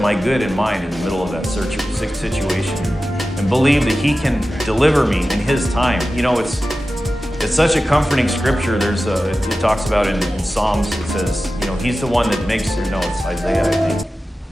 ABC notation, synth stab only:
X:1
M:4/4
L:1/16
Q:1/4=171
K:Gm
V:1 name="Synth stab"
[_A,EFc]2 z8 z [A,EFe]4- [A,EFe] | [A,FGc]8- [A,FGc]2 [A,FGc]4 [A,FGA]2 | [A,FGA]2 z8 z [A,FGd]3 z2 | [B,DFc]8- [B,DFc]2 [B,DFc]4 [B,DFB]2 |
[B,DFB]2 z8 z [B,DFd]3 z2 | [G,EFB]8- [G,EFB]2 [G,EFB]4 [G,EFA]2 | [G,EFA]2 z8 z [G,EFc]4- [G,EFc] | [_A,EF_d]8- [A,EFd]2 [A,EFd]4 [A,EFc]2 |
[_A,EFc]2 z8 z [A,EFe]4- [A,EFe] | [A,FGc]8- [A,FGc]2 [A,FGc]4 [A,FGA]2 |]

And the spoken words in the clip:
my good in mind in the middle of that situation and believe that He can deliver me in His time. You know, it's. It's such a comforting scripture. There's a, it talks about in, in Psalms. It says, you know, he's the one that makes, or no, it's Isaiah, I think.